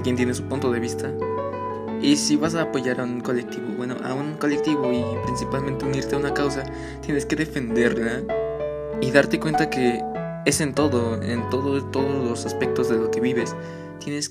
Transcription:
0.00 0.53 E3 soft
0.00 0.51 G#3 soft
0.00 0.52 B3 soft
0.00 0.15 B4 soft
0.19 0.53 G#4 soft
0.54 2.54 A2 soft
0.54 1.18 A4 medium
1.21 1.87 A3 soft
1.21 1.37 B4 medium
1.38 1.52 C#5 medium
1.53 1.71 B4 medium
1.70 1.88 G#4 medium
1.88 2.54 A3 soft
1.88 2.54 C#4 soft
1.88 2.54 A4 medium
2.57 4.51 A2 soft
2.57 4.01 E4 medium
3.23 3.87 G#3 soft
3.89 4.50 G#3 soft
3.89 4.51 D4 soft
4.05 4.20 F#4 medium
4.20 4.51 G#4 medium
4.52 6.42 A2 soft
4.52 4.69 A4 medium
4.68 4.83 B4 medium
4.83 5.01 D5 medium
5.02 5.16 C#5 medium
5.16 5.82 A3 soft
5.16 5.80 B4 medium
5.83 6.42 A3 soft
5.83 6.43 C#4 soft
5.83 6.13 A4 medium
6.13 6.29 G#4 medium
6.30 6.46 F#4 medium
6.46 8.28 C#3 soft
6.46 7.97 E4 medium
7.08 7.68 A3 soft
7.69 8.28 A3 soft
7.69 8.28 C#4 soft
8.29 10.11 D3 medium
8.29 8.59 E5 medium
8.60 9.50 D5 medium
8.93 9.53 A3 soft
9.54 10.12 A3 soft
9.54 10.12 B3 soft
9.54 10.13 F#5 medium
10.15 11.96 E3 medium
10.15 10.74 E5 medium
10.77 11.37 G#3 soft
10.77 11.35 C#5 medium
11.36 11.96 G#3 soft
11.36 11.96 B3 soft
11.36 11.97 B4 medium
11.97 12.61 C#3 medium
11.97 12.60 A3 soft
11.97 12.00 C#4 soft
11.97 12.59 C#4 soft
11.97 12.44 A4 medium
12.46 12.63 G#4 medium
12.61 13.36 D3 medium
12.61 13.35 A3 soft
12.61 13.35 B3 soft
12.61 13.35 F#4 medium
13.38 14.10 E3 medium
13.38 14.10 G#3 soft
13.38 14.10 D4 soft
13.38 14.10 B4 medium

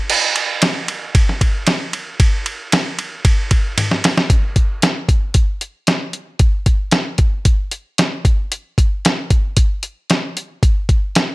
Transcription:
0.10 crash loud
0.36 ride medium
0.62 snare loud
0.62 ride loud
0.88 ride medium
1.15 kick loud
1.15 ride medium
1.29 snare soft
1.41 kick medium
1.41 ride medium
1.67 snare loud
1.67 ride medium
1.93 ride medium
2.20 kick loud
2.20 ride loud
2.46 ride medium
2.72 snare loud
2.72 ride loud
2.99 ride medium
3.25 kick loud
3.25 ride loud
3.51 kick medium
3.51 ride medium
3.78 high tom medium
3.78 ride loud
3.91 snare medium
4.04 snare medium
4.04 ride medium
4.17 snare medium
4.30 kick loud
4.30 closed hi-hat medium
4.56 kick medium
4.56 closed hi-hat medium
4.82 snare loud
4.82 closed hi-hat medium
5.09 kick medium
5.09 closed hi-hat medium
5.34 kick medium
5.34 closed hi-hat medium
5.61 closed hi-hat medium
5.87 snare loud
5.87 closed hi-hat medium
6.13 closed hi-hat medium
6.39 kick loud
6.39 closed hi-hat medium
6.66 kick medium
6.66 closed hi-hat medium
6.91 snare loud
6.91 closed hi-hat medium
7.18 kick medium
7.18 closed hi-hat medium
7.45 kick medium
7.45 closed hi-hat medium
7.71 closed hi-hat medium
7.98 snare loud
7.98 closed hi-hat medium
8.25 kick loud
8.25 closed hi-hat medium
8.52 closed hi-hat medium
8.78 kick medium
8.78 closed hi-hat medium
9.05 snare loud
9.05 closed hi-hat medium
9.30 kick medium
9.30 closed hi-hat medium
9.57 kick medium
9.57 closed hi-hat medium
9.83 closed hi-hat medium
10.10 snare loud
10.10 closed hi-hat medium
10.37 closed hi-hat medium
10.63 kick loud
10.63 closed hi-hat medium
10.89 kick medium
10.89 closed hi-hat medium
11.15 snare loud
11.15 closed hi-hat medium

